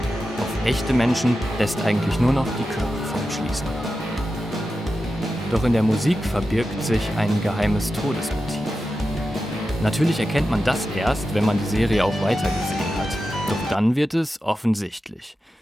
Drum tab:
CC |x-x-x-x-x-x-----|----------------|----------------|----------------|
HH |----------------|o-o-o-o-o-o-o-o-|o-o-o-o-o-o-o-o-|o-o-o-o-o-o-o-o-|
SD |----o-------o-o-|----o-------o---|----o-------o---|----o-------o---|
BD |o-----o-o-o-----|o-------o-o-----|o-------o-o-----|o-------o-o-----|

CC |----------------|----------------|----------------|----------------|
HH |o-o-o-o-o-o-----|o-o-o-o-o-o-o-o-|o-o-o-o-o-o-o-o-|o-o-o-o-o-o-o-o-|
SD |----o-------o-o-|----o-------o---|----o-------o---|----o-------o---|
BD |o-------o-o-----|o-------o-o-----|o-------o-o-----|o-------o-o-----|

CC |----------------|x-x-x-x-x-x-x-x-|
HH |o-o-o-o-o-o-----|----------------|
SD |----o-------o-o-|----o-------o---|
BD |o-------o-o-----|o-----ooo-------|